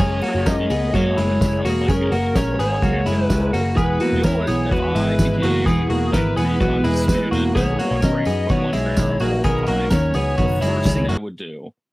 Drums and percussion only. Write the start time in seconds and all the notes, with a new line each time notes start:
0.00 kick, crash
0.23 open hi-hat
0.46 kick, snare, hi-hat pedal, ride, tambourine
0.70 open hi-hat, tambourine
0.94 kick, hi-hat pedal, ride, tambourine
1.18 open hi-hat, tambourine
1.41 kick, snare, ride, tambourine
1.65 open hi-hat, tambourine
1.88 kick, hi-hat pedal, ride, tambourine
2.12 open hi-hat, tambourine
2.36 kick, snare, hi-hat pedal, ride, tambourine
2.60 open hi-hat, tambourine
2.82 kick, hi-hat pedal, ride, tambourine
3.06 open hi-hat, tambourine
3.30 kick, snare, hi-hat pedal, ride, tambourine
3.54 open hi-hat, tambourine
3.77 kick, hi-hat pedal, ride, tambourine
4.00 open hi-hat, tambourine
4.23 kick, snare, ride, tambourine
4.47 open hi-hat, tambourine
4.71 kick, hi-hat pedal, ride
4.96 open hi-hat, tambourine
5.19 kick, snare, hi-hat pedal, ride, tambourine
5.43 open hi-hat, tambourine
5.66 kick, hi-hat pedal, ride, tambourine
5.90 open hi-hat
6.13 kick, snare, hi-hat pedal, ride, tambourine
6.37 open hi-hat, tambourine
6.61 kick, hi-hat pedal, ride, tambourine
6.84 open hi-hat, tambourine
7.08 kick, snare, hi-hat pedal, ride, tambourine
7.33 open hi-hat, tambourine
7.56 kick, ride, tambourine
7.79 open hi-hat, tambourine
8.02 kick, snare, hi-hat pedal, ride, tambourine
8.25 open hi-hat, tambourine
8.49 kick, hi-hat pedal, ride, tambourine
8.73 open hi-hat, tambourine
8.97 kick, snare, hi-hat pedal, ride, tambourine
9.20 open hi-hat, tambourine
9.44 kick, hi-hat pedal, ride, tambourine
9.66 open hi-hat, tambourine
9.90 kick, snare, hi-hat pedal, ride, tambourine
10.14 open hi-hat, tambourine
10.38 kick, hi-hat pedal, ride, tambourine
10.62 open hi-hat, tambourine
10.85 kick, snare, hi-hat pedal, ride, tambourine
11.09 open hi-hat, tambourine